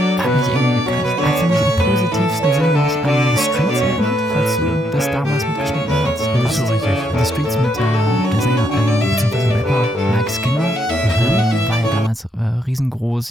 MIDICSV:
0, 0, Header, 1, 6, 480
1, 0, Start_track
1, 0, Tempo, 313152
1, 368, Time_signature, 4, 2, 24, 8
1, 18498, End_track
2, 0, Start_track
2, 0, Title_t, "Fiddle"
2, 0, Program_c, 0, 110
2, 0, Note_on_c, 0, 74, 104
2, 273, Note_off_c, 0, 74, 0
2, 282, Note_on_c, 0, 73, 72
2, 368, Note_on_c, 0, 71, 106
2, 391, Note_off_c, 0, 73, 0
2, 854, Note_on_c, 0, 74, 98
2, 877, Note_off_c, 0, 71, 0
2, 1322, Note_on_c, 0, 73, 113
2, 1345, Note_off_c, 0, 74, 0
2, 1585, Note_off_c, 0, 73, 0
2, 1594, Note_on_c, 0, 71, 90
2, 1809, Note_on_c, 0, 73, 93
2, 1832, Note_off_c, 0, 71, 0
2, 2288, Note_off_c, 0, 73, 0
2, 2301, Note_on_c, 0, 73, 112
2, 2760, Note_on_c, 0, 71, 97
2, 2783, Note_off_c, 0, 73, 0
2, 3254, Note_on_c, 0, 69, 112
2, 3277, Note_off_c, 0, 71, 0
2, 3739, Note_on_c, 0, 73, 98
2, 3762, Note_off_c, 0, 69, 0
2, 4000, Note_off_c, 0, 73, 0
2, 4009, Note_on_c, 0, 71, 82
2, 4223, Note_on_c, 0, 69, 85
2, 4246, Note_off_c, 0, 71, 0
2, 4695, Note_off_c, 0, 69, 0
2, 4705, Note_on_c, 0, 74, 95
2, 5173, Note_on_c, 0, 73, 107
2, 5196, Note_off_c, 0, 74, 0
2, 5454, Note_on_c, 0, 71, 93
2, 5477, Note_off_c, 0, 73, 0
2, 5664, Note_on_c, 0, 74, 93
2, 5687, Note_off_c, 0, 71, 0
2, 5790, Note_on_c, 0, 73, 100
2, 5813, Note_off_c, 0, 74, 0
2, 6130, Note_off_c, 0, 73, 0
2, 6142, Note_on_c, 0, 71, 104
2, 7786, Note_off_c, 0, 71, 0
2, 8046, Note_on_c, 0, 67, 98
2, 8306, Note_on_c, 0, 69, 91
2, 8329, Note_off_c, 0, 67, 0
2, 8799, Note_on_c, 0, 73, 91
2, 8822, Note_off_c, 0, 69, 0
2, 8996, Note_off_c, 0, 73, 0
2, 9005, Note_on_c, 0, 71, 105
2, 9277, Note_on_c, 0, 73, 92
2, 9300, Note_off_c, 0, 71, 0
2, 9469, Note_off_c, 0, 73, 0
2, 9478, Note_on_c, 0, 73, 88
2, 9738, Note_on_c, 0, 74, 77
2, 9761, Note_off_c, 0, 73, 0
2, 9972, Note_on_c, 0, 76, 87
2, 9995, Note_off_c, 0, 74, 0
2, 10244, Note_on_c, 0, 73, 94
2, 10267, Note_off_c, 0, 76, 0
2, 10462, Note_on_c, 0, 74, 85
2, 10485, Note_off_c, 0, 73, 0
2, 10737, Note_on_c, 0, 73, 93
2, 10760, Note_off_c, 0, 74, 0
2, 10937, Note_off_c, 0, 73, 0
2, 10963, Note_on_c, 0, 69, 95
2, 11218, Note_on_c, 0, 73, 90
2, 11241, Note_off_c, 0, 69, 0
2, 11429, Note_on_c, 0, 69, 92
2, 11452, Note_off_c, 0, 73, 0
2, 11708, Note_on_c, 0, 71, 82
2, 11731, Note_off_c, 0, 69, 0
2, 11921, Note_on_c, 0, 66, 93
2, 11944, Note_off_c, 0, 71, 0
2, 12174, Note_on_c, 0, 69, 87
2, 12197, Note_off_c, 0, 66, 0
2, 12641, Note_on_c, 0, 73, 95
2, 12664, Note_off_c, 0, 69, 0
2, 12856, Note_on_c, 0, 71, 106
2, 12879, Note_off_c, 0, 73, 0
2, 13136, Note_on_c, 0, 73, 98
2, 13159, Note_off_c, 0, 71, 0
2, 13329, Note_off_c, 0, 73, 0
2, 13338, Note_on_c, 0, 73, 94
2, 13609, Note_on_c, 0, 74, 96
2, 13632, Note_off_c, 0, 73, 0
2, 13810, Note_on_c, 0, 76, 109
2, 13833, Note_off_c, 0, 74, 0
2, 14068, Note_on_c, 0, 74, 94
2, 14091, Note_off_c, 0, 76, 0
2, 14290, Note_on_c, 0, 76, 91
2, 14313, Note_off_c, 0, 74, 0
2, 14572, Note_on_c, 0, 74, 81
2, 14595, Note_off_c, 0, 76, 0
2, 14776, Note_off_c, 0, 74, 0
2, 14796, Note_on_c, 0, 71, 98
2, 15078, Note_on_c, 0, 74, 90
2, 15101, Note_off_c, 0, 71, 0
2, 15269, Note_off_c, 0, 74, 0
2, 15277, Note_on_c, 0, 69, 88
2, 15524, Note_on_c, 0, 71, 89
2, 15547, Note_off_c, 0, 69, 0
2, 15737, Note_on_c, 0, 76, 107
2, 15760, Note_off_c, 0, 71, 0
2, 16011, Note_on_c, 0, 73, 99
2, 16034, Note_off_c, 0, 76, 0
2, 16215, Note_off_c, 0, 73, 0
2, 16233, Note_on_c, 0, 76, 92
2, 16497, Note_on_c, 0, 78, 106
2, 16520, Note_off_c, 0, 76, 0
2, 16699, Note_on_c, 0, 76, 122
2, 16722, Note_off_c, 0, 78, 0
2, 16968, Note_off_c, 0, 76, 0
2, 16977, Note_on_c, 0, 76, 102
2, 17453, Note_on_c, 0, 78, 99
2, 17476, Note_off_c, 0, 76, 0
2, 17652, Note_on_c, 0, 76, 114
2, 17675, Note_off_c, 0, 78, 0
2, 17924, Note_off_c, 0, 76, 0
2, 17939, Note_on_c, 0, 74, 90
2, 18124, Note_off_c, 0, 74, 0
2, 18149, Note_on_c, 0, 73, 89
2, 18394, Note_off_c, 0, 73, 0
2, 18434, Note_on_c, 0, 73, 87
2, 18498, Note_off_c, 0, 73, 0
2, 18498, End_track
3, 0, Start_track
3, 0, Title_t, "Flute"
3, 0, Program_c, 1, 73
3, 0, Note_on_c, 1, 74, 86
3, 281, Note_off_c, 1, 74, 0
3, 368, Note_on_c, 1, 71, 93
3, 647, Note_on_c, 1, 73, 81
3, 670, Note_off_c, 1, 71, 0
3, 863, Note_on_c, 1, 74, 82
3, 886, Note_off_c, 1, 73, 0
3, 1340, Note_on_c, 1, 73, 84
3, 1363, Note_off_c, 1, 74, 0
3, 1803, Note_off_c, 1, 73, 0
3, 1812, Note_on_c, 1, 73, 68
3, 2256, Note_off_c, 1, 73, 0
3, 2290, Note_on_c, 1, 73, 89
3, 2776, Note_on_c, 1, 71, 77
3, 2799, Note_off_c, 1, 73, 0
3, 3241, Note_off_c, 1, 71, 0
3, 3251, Note_on_c, 1, 69, 71
3, 3502, Note_off_c, 1, 69, 0
3, 3667, Note_on_c, 1, 74, 67
3, 3708, Note_on_c, 1, 73, 83
3, 3731, Note_off_c, 1, 74, 0
3, 4004, Note_on_c, 1, 71, 94
3, 4027, Note_off_c, 1, 73, 0
3, 4214, Note_on_c, 1, 69, 88
3, 4237, Note_off_c, 1, 71, 0
3, 4677, Note_off_c, 1, 69, 0
3, 4687, Note_on_c, 1, 74, 88
3, 5175, Note_on_c, 1, 73, 79
3, 5198, Note_off_c, 1, 74, 0
3, 5644, Note_on_c, 1, 74, 72
3, 5667, Note_off_c, 1, 73, 0
3, 5780, Note_on_c, 1, 73, 86
3, 5803, Note_off_c, 1, 74, 0
3, 6104, Note_on_c, 1, 71, 80
3, 6127, Note_off_c, 1, 73, 0
3, 6599, Note_on_c, 1, 73, 49
3, 6622, Note_off_c, 1, 71, 0
3, 6670, Note_on_c, 1, 71, 68
3, 6693, Note_off_c, 1, 73, 0
3, 7190, Note_on_c, 1, 69, 40
3, 7213, Note_off_c, 1, 71, 0
3, 7241, Note_on_c, 1, 71, 70
3, 7264, Note_off_c, 1, 69, 0
3, 7684, Note_off_c, 1, 71, 0
3, 8046, Note_on_c, 1, 67, 67
3, 8297, Note_on_c, 1, 69, 65
3, 8320, Note_off_c, 1, 67, 0
3, 8795, Note_on_c, 1, 73, 66
3, 8818, Note_off_c, 1, 69, 0
3, 8981, Note_off_c, 1, 73, 0
3, 8990, Note_on_c, 1, 71, 63
3, 9269, Note_on_c, 1, 73, 72
3, 9292, Note_off_c, 1, 71, 0
3, 9462, Note_off_c, 1, 73, 0
3, 9471, Note_on_c, 1, 73, 72
3, 9744, Note_on_c, 1, 74, 89
3, 9767, Note_off_c, 1, 73, 0
3, 9955, Note_on_c, 1, 76, 79
3, 9978, Note_off_c, 1, 74, 0
3, 10240, Note_on_c, 1, 73, 75
3, 10263, Note_off_c, 1, 76, 0
3, 10431, Note_on_c, 1, 74, 77
3, 10454, Note_off_c, 1, 73, 0
3, 10687, Note_on_c, 1, 73, 69
3, 10710, Note_off_c, 1, 74, 0
3, 10928, Note_on_c, 1, 69, 70
3, 10951, Note_off_c, 1, 73, 0
3, 11211, Note_on_c, 1, 73, 73
3, 11234, Note_off_c, 1, 69, 0
3, 11416, Note_on_c, 1, 69, 70
3, 11439, Note_off_c, 1, 73, 0
3, 11714, Note_on_c, 1, 71, 87
3, 11737, Note_off_c, 1, 69, 0
3, 11885, Note_off_c, 1, 71, 0
3, 11894, Note_on_c, 1, 66, 86
3, 12173, Note_on_c, 1, 69, 83
3, 12196, Note_off_c, 1, 66, 0
3, 12633, Note_off_c, 1, 69, 0
3, 12642, Note_on_c, 1, 73, 63
3, 12836, Note_off_c, 1, 73, 0
3, 12876, Note_on_c, 1, 71, 67
3, 13120, Note_on_c, 1, 73, 73
3, 13143, Note_off_c, 1, 71, 0
3, 13323, Note_off_c, 1, 73, 0
3, 13332, Note_on_c, 1, 73, 81
3, 13610, Note_on_c, 1, 74, 95
3, 13633, Note_off_c, 1, 73, 0
3, 13820, Note_on_c, 1, 76, 86
3, 13843, Note_off_c, 1, 74, 0
3, 14083, Note_on_c, 1, 74, 79
3, 14106, Note_off_c, 1, 76, 0
3, 14295, Note_on_c, 1, 76, 84
3, 14318, Note_off_c, 1, 74, 0
3, 14577, Note_on_c, 1, 74, 75
3, 14600, Note_off_c, 1, 76, 0
3, 14768, Note_on_c, 1, 71, 66
3, 14791, Note_off_c, 1, 74, 0
3, 15247, Note_on_c, 1, 69, 65
3, 15270, Note_off_c, 1, 71, 0
3, 15512, Note_on_c, 1, 71, 79
3, 15535, Note_off_c, 1, 69, 0
3, 15725, Note_off_c, 1, 71, 0
3, 15736, Note_on_c, 1, 76, 82
3, 16006, Note_on_c, 1, 73, 81
3, 16029, Note_off_c, 1, 76, 0
3, 16199, Note_on_c, 1, 76, 80
3, 16222, Note_off_c, 1, 73, 0
3, 16496, Note_on_c, 1, 78, 77
3, 16519, Note_off_c, 1, 76, 0
3, 16708, Note_on_c, 1, 76, 85
3, 16731, Note_off_c, 1, 78, 0
3, 16968, Note_off_c, 1, 76, 0
3, 16977, Note_on_c, 1, 76, 92
3, 17443, Note_on_c, 1, 78, 102
3, 17466, Note_off_c, 1, 76, 0
3, 17651, Note_off_c, 1, 78, 0
3, 17674, Note_on_c, 1, 76, 95
3, 17917, Note_off_c, 1, 76, 0
3, 18140, Note_on_c, 1, 73, 75
3, 18232, Note_off_c, 1, 73, 0
3, 18435, Note_on_c, 1, 73, 70
3, 18498, Note_off_c, 1, 73, 0
3, 18498, End_track
4, 0, Start_track
4, 0, Title_t, "Upright piano"
4, 0, Program_c, 2, 0
4, 0, Note_on_c, 2, 62, 44
4, 0, Note_on_c, 2, 66, 41
4, 0, Note_on_c, 2, 69, 53
4, 266, Note_off_c, 2, 66, 0
4, 267, Note_off_c, 2, 62, 0
4, 275, Note_off_c, 2, 69, 0
4, 366, Note_on_c, 2, 47, 66
4, 832, Note_off_c, 2, 47, 0
4, 835, Note_on_c, 2, 59, 47
4, 840, Note_on_c, 2, 62, 50
4, 848, Note_on_c, 2, 69, 53
4, 1224, Note_off_c, 2, 59, 0
4, 1227, Note_off_c, 2, 62, 0
4, 1232, Note_off_c, 2, 69, 0
4, 1313, Note_on_c, 2, 54, 65
4, 1786, Note_off_c, 2, 54, 0
4, 1797, Note_on_c, 2, 59, 46
4, 1803, Note_on_c, 2, 50, 44
4, 1812, Note_on_c, 2, 69, 52
4, 2185, Note_off_c, 2, 59, 0
4, 2189, Note_off_c, 2, 50, 0
4, 2194, Note_off_c, 2, 69, 0
4, 2288, Note_on_c, 2, 57, 57
4, 2753, Note_off_c, 2, 57, 0
4, 2757, Note_on_c, 2, 69, 49
4, 2763, Note_on_c, 2, 71, 43
4, 2767, Note_on_c, 2, 73, 54
4, 3145, Note_off_c, 2, 69, 0
4, 3149, Note_off_c, 2, 71, 0
4, 3151, Note_off_c, 2, 73, 0
4, 3246, Note_on_c, 2, 52, 61
4, 3712, Note_off_c, 2, 52, 0
4, 3720, Note_on_c, 2, 69, 47
4, 3724, Note_on_c, 2, 71, 43
4, 3730, Note_on_c, 2, 73, 55
4, 4106, Note_off_c, 2, 69, 0
4, 4109, Note_off_c, 2, 71, 0
4, 4113, Note_off_c, 2, 73, 0
4, 4212, Note_on_c, 2, 50, 60
4, 4673, Note_on_c, 2, 62, 50
4, 4675, Note_off_c, 2, 50, 0
4, 4683, Note_on_c, 2, 66, 50
4, 4692, Note_on_c, 2, 69, 54
4, 5062, Note_off_c, 2, 62, 0
4, 5068, Note_off_c, 2, 66, 0
4, 5074, Note_off_c, 2, 69, 0
4, 5151, Note_on_c, 2, 57, 67
4, 5624, Note_off_c, 2, 57, 0
4, 5626, Note_on_c, 2, 62, 42
4, 5631, Note_on_c, 2, 66, 41
4, 5643, Note_on_c, 2, 69, 47
4, 6018, Note_off_c, 2, 62, 0
4, 6021, Note_off_c, 2, 66, 0
4, 6028, Note_off_c, 2, 69, 0
4, 6120, Note_on_c, 2, 57, 67
4, 6589, Note_off_c, 2, 57, 0
4, 6591, Note_on_c, 2, 69, 52
4, 6598, Note_on_c, 2, 71, 46
4, 6608, Note_on_c, 2, 73, 61
4, 6981, Note_off_c, 2, 69, 0
4, 6985, Note_off_c, 2, 71, 0
4, 6991, Note_off_c, 2, 73, 0
4, 7079, Note_on_c, 2, 52, 64
4, 7548, Note_off_c, 2, 52, 0
4, 7563, Note_on_c, 2, 69, 49
4, 7563, Note_on_c, 2, 71, 46
4, 7570, Note_on_c, 2, 73, 56
4, 7948, Note_off_c, 2, 69, 0
4, 7949, Note_off_c, 2, 71, 0
4, 7953, Note_off_c, 2, 73, 0
4, 8036, Note_on_c, 2, 57, 53
4, 8521, Note_on_c, 2, 64, 51
4, 8534, Note_on_c, 2, 69, 45
4, 8537, Note_on_c, 2, 73, 49
4, 8974, Note_off_c, 2, 64, 0
4, 8976, Note_off_c, 2, 73, 0
4, 8978, Note_off_c, 2, 69, 0
4, 8997, Note_on_c, 2, 64, 50
4, 8999, Note_on_c, 2, 73, 56
4, 9001, Note_on_c, 2, 69, 38
4, 9468, Note_off_c, 2, 64, 0
4, 9469, Note_off_c, 2, 73, 0
4, 9470, Note_off_c, 2, 69, 0
4, 9492, Note_on_c, 2, 64, 39
4, 9504, Note_on_c, 2, 69, 47
4, 9511, Note_on_c, 2, 73, 49
4, 9905, Note_off_c, 2, 57, 0
4, 9956, Note_off_c, 2, 64, 0
4, 9962, Note_off_c, 2, 69, 0
4, 9966, Note_off_c, 2, 73, 0
4, 9978, Note_on_c, 2, 52, 59
4, 10456, Note_on_c, 2, 64, 50
4, 10461, Note_on_c, 2, 69, 46
4, 10472, Note_on_c, 2, 73, 48
4, 10919, Note_off_c, 2, 64, 0
4, 10921, Note_off_c, 2, 69, 0
4, 10927, Note_off_c, 2, 73, 0
4, 10942, Note_on_c, 2, 64, 51
4, 10952, Note_on_c, 2, 69, 44
4, 10955, Note_on_c, 2, 73, 58
4, 11372, Note_off_c, 2, 64, 0
4, 11381, Note_off_c, 2, 69, 0
4, 11385, Note_off_c, 2, 73, 0
4, 11395, Note_on_c, 2, 64, 47
4, 11404, Note_on_c, 2, 69, 45
4, 11408, Note_on_c, 2, 73, 58
4, 11838, Note_off_c, 2, 52, 0
4, 11868, Note_off_c, 2, 64, 0
4, 11873, Note_off_c, 2, 69, 0
4, 11875, Note_off_c, 2, 73, 0
4, 11889, Note_on_c, 2, 50, 54
4, 12355, Note_on_c, 2, 61, 54
4, 12365, Note_on_c, 2, 62, 42
4, 12377, Note_on_c, 2, 66, 57
4, 12806, Note_off_c, 2, 61, 0
4, 12811, Note_off_c, 2, 62, 0
4, 12822, Note_off_c, 2, 66, 0
4, 12829, Note_on_c, 2, 61, 41
4, 12834, Note_on_c, 2, 62, 41
4, 12845, Note_on_c, 2, 66, 51
4, 13293, Note_off_c, 2, 61, 0
4, 13302, Note_off_c, 2, 62, 0
4, 13304, Note_off_c, 2, 66, 0
4, 13316, Note_on_c, 2, 61, 47
4, 13325, Note_on_c, 2, 62, 36
4, 13327, Note_on_c, 2, 66, 58
4, 13754, Note_off_c, 2, 50, 0
4, 13789, Note_off_c, 2, 61, 0
4, 13794, Note_off_c, 2, 62, 0
4, 13795, Note_off_c, 2, 66, 0
4, 13815, Note_on_c, 2, 55, 55
4, 14273, Note_on_c, 2, 67, 45
4, 14279, Note_on_c, 2, 69, 44
4, 14292, Note_on_c, 2, 71, 48
4, 14746, Note_off_c, 2, 67, 0
4, 14751, Note_off_c, 2, 69, 0
4, 14758, Note_off_c, 2, 71, 0
4, 14769, Note_on_c, 2, 67, 42
4, 14777, Note_on_c, 2, 69, 45
4, 14783, Note_on_c, 2, 71, 50
4, 15216, Note_off_c, 2, 67, 0
4, 15224, Note_off_c, 2, 69, 0
4, 15229, Note_off_c, 2, 71, 0
4, 15239, Note_on_c, 2, 67, 46
4, 15247, Note_on_c, 2, 69, 43
4, 15252, Note_on_c, 2, 71, 46
4, 15676, Note_off_c, 2, 55, 0
4, 15711, Note_off_c, 2, 67, 0
4, 15715, Note_off_c, 2, 69, 0
4, 15717, Note_off_c, 2, 71, 0
4, 15722, Note_on_c, 2, 57, 48
4, 16206, Note_on_c, 2, 64, 49
4, 16208, Note_on_c, 2, 69, 40
4, 16220, Note_on_c, 2, 73, 50
4, 16669, Note_off_c, 2, 64, 0
4, 16671, Note_off_c, 2, 69, 0
4, 16677, Note_off_c, 2, 73, 0
4, 16692, Note_on_c, 2, 64, 42
4, 16694, Note_on_c, 2, 69, 40
4, 16700, Note_on_c, 2, 73, 42
4, 17138, Note_off_c, 2, 64, 0
4, 17152, Note_off_c, 2, 73, 0
4, 17153, Note_off_c, 2, 69, 0
4, 17161, Note_on_c, 2, 64, 47
4, 17175, Note_on_c, 2, 73, 52
4, 17176, Note_on_c, 2, 69, 44
4, 17588, Note_off_c, 2, 57, 0
4, 17631, Note_off_c, 2, 64, 0
4, 17638, Note_off_c, 2, 73, 0
4, 17639, Note_off_c, 2, 69, 0
4, 17661, Note_on_c, 2, 52, 56
4, 18137, Note_on_c, 2, 64, 50
4, 18139, Note_on_c, 2, 69, 46
4, 18150, Note_on_c, 2, 73, 50
4, 18498, Note_off_c, 2, 52, 0
4, 18498, Note_off_c, 2, 64, 0
4, 18498, Note_off_c, 2, 69, 0
4, 18498, Note_off_c, 2, 73, 0
4, 18498, End_track
5, 0, Start_track
5, 0, Title_t, "Bouzouki"
5, 0, Program_c, 3, 25
5, 0, Note_on_c, 3, 62, 88
5, 247, Note_off_c, 3, 62, 0
5, 371, Note_on_c, 3, 59, 75
5, 816, Note_off_c, 3, 59, 0
5, 857, Note_on_c, 3, 62, 76
5, 1299, Note_off_c, 3, 62, 0
5, 1326, Note_on_c, 3, 61, 82
5, 1580, Note_off_c, 3, 61, 0
5, 1601, Note_on_c, 3, 59, 73
5, 1790, Note_off_c, 3, 59, 0
5, 1797, Note_on_c, 3, 61, 88
5, 2248, Note_off_c, 3, 61, 0
5, 2292, Note_on_c, 3, 61, 80
5, 2736, Note_off_c, 3, 61, 0
5, 2767, Note_on_c, 3, 59, 76
5, 3213, Note_off_c, 3, 59, 0
5, 3249, Note_on_c, 3, 57, 74
5, 3694, Note_off_c, 3, 57, 0
5, 3723, Note_on_c, 3, 61, 86
5, 3978, Note_off_c, 3, 61, 0
5, 3984, Note_on_c, 3, 59, 85
5, 4181, Note_off_c, 3, 59, 0
5, 4187, Note_on_c, 3, 57, 68
5, 4643, Note_off_c, 3, 57, 0
5, 4674, Note_on_c, 3, 62, 82
5, 5126, Note_off_c, 3, 62, 0
5, 5142, Note_on_c, 3, 61, 92
5, 5407, Note_off_c, 3, 61, 0
5, 5421, Note_on_c, 3, 59, 73
5, 5622, Note_off_c, 3, 59, 0
5, 5626, Note_on_c, 3, 62, 91
5, 5762, Note_on_c, 3, 61, 80
5, 5777, Note_off_c, 3, 62, 0
5, 6091, Note_off_c, 3, 61, 0
5, 6145, Note_on_c, 3, 59, 60
5, 7787, Note_off_c, 3, 59, 0
5, 18498, End_track
6, 0, Start_track
6, 0, Title_t, "Cello"
6, 0, Program_c, 4, 42
6, 0, Note_on_c, 4, 54, 97
6, 333, Note_off_c, 4, 54, 0
6, 365, Note_on_c, 4, 47, 87
6, 817, Note_off_c, 4, 47, 0
6, 851, Note_on_c, 4, 47, 95
6, 1300, Note_off_c, 4, 47, 0
6, 1333, Note_on_c, 4, 47, 99
6, 1586, Note_off_c, 4, 47, 0
6, 1611, Note_on_c, 4, 47, 81
6, 1800, Note_off_c, 4, 47, 0
6, 1808, Note_on_c, 4, 50, 110
6, 2258, Note_off_c, 4, 50, 0
6, 2302, Note_on_c, 4, 45, 87
6, 2746, Note_off_c, 4, 45, 0
6, 2775, Note_on_c, 4, 45, 113
6, 3222, Note_off_c, 4, 45, 0
6, 3248, Note_on_c, 4, 45, 101
6, 3503, Note_off_c, 4, 45, 0
6, 3512, Note_on_c, 4, 45, 76
6, 3710, Note_off_c, 4, 45, 0
6, 3723, Note_on_c, 4, 49, 101
6, 4175, Note_off_c, 4, 49, 0
6, 4195, Note_on_c, 4, 50, 96
6, 4651, Note_off_c, 4, 50, 0
6, 4671, Note_on_c, 4, 50, 111
6, 5129, Note_off_c, 4, 50, 0
6, 5150, Note_on_c, 4, 50, 93
6, 5405, Note_off_c, 4, 50, 0
6, 5414, Note_on_c, 4, 50, 84
6, 5620, Note_off_c, 4, 50, 0
6, 5630, Note_on_c, 4, 47, 116
6, 6088, Note_off_c, 4, 47, 0
6, 6107, Note_on_c, 4, 45, 85
6, 6567, Note_off_c, 4, 45, 0
6, 6586, Note_on_c, 4, 45, 108
6, 7046, Note_off_c, 4, 45, 0
6, 7074, Note_on_c, 4, 45, 86
6, 7336, Note_off_c, 4, 45, 0
6, 7352, Note_on_c, 4, 45, 82
6, 7550, Note_off_c, 4, 45, 0
6, 7559, Note_on_c, 4, 49, 112
6, 8013, Note_off_c, 4, 49, 0
6, 8044, Note_on_c, 4, 45, 88
6, 8496, Note_off_c, 4, 45, 0
6, 8527, Note_on_c, 4, 49, 100
6, 8978, Note_off_c, 4, 49, 0
6, 9006, Note_on_c, 4, 40, 84
6, 9458, Note_off_c, 4, 40, 0
6, 9486, Note_on_c, 4, 45, 104
6, 9938, Note_off_c, 4, 45, 0
6, 9973, Note_on_c, 4, 45, 80
6, 10422, Note_off_c, 4, 45, 0
6, 10450, Note_on_c, 4, 49, 101
6, 10901, Note_off_c, 4, 49, 0
6, 10925, Note_on_c, 4, 40, 84
6, 11378, Note_off_c, 4, 40, 0
6, 11408, Note_on_c, 4, 45, 97
6, 11860, Note_off_c, 4, 45, 0
6, 11890, Note_on_c, 4, 50, 77
6, 12341, Note_off_c, 4, 50, 0
6, 12376, Note_on_c, 4, 54, 89
6, 12825, Note_off_c, 4, 54, 0
6, 12855, Note_on_c, 4, 45, 84
6, 13304, Note_off_c, 4, 45, 0
6, 13325, Note_on_c, 4, 50, 83
6, 13779, Note_off_c, 4, 50, 0
6, 13804, Note_on_c, 4, 43, 87
6, 14258, Note_off_c, 4, 43, 0
6, 14283, Note_on_c, 4, 47, 87
6, 14738, Note_off_c, 4, 47, 0
6, 14760, Note_on_c, 4, 50, 88
6, 15216, Note_off_c, 4, 50, 0
6, 15249, Note_on_c, 4, 43, 102
6, 15701, Note_off_c, 4, 43, 0
6, 15717, Note_on_c, 4, 45, 77
6, 16175, Note_off_c, 4, 45, 0
6, 16205, Note_on_c, 4, 49, 83
6, 16659, Note_off_c, 4, 49, 0
6, 16686, Note_on_c, 4, 40, 79
6, 17139, Note_off_c, 4, 40, 0
6, 17173, Note_on_c, 4, 45, 90
6, 17622, Note_off_c, 4, 45, 0
6, 17654, Note_on_c, 4, 45, 77
6, 18103, Note_off_c, 4, 45, 0
6, 18144, Note_on_c, 4, 49, 80
6, 18498, Note_off_c, 4, 49, 0
6, 18498, End_track
0, 0, End_of_file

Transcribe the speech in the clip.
hat mich irgendwie gekriegt. Hat für mich im positivsten Sinne mich an The Streets erinnert, falls du das damals mitgeschnitten hast. Nicht hast. so richtig. The Streets mit äh, der Sänger ähm, bzw. Rapper Mike Skinner. Mhm. Ähm, war ja damals äh, riesengroß.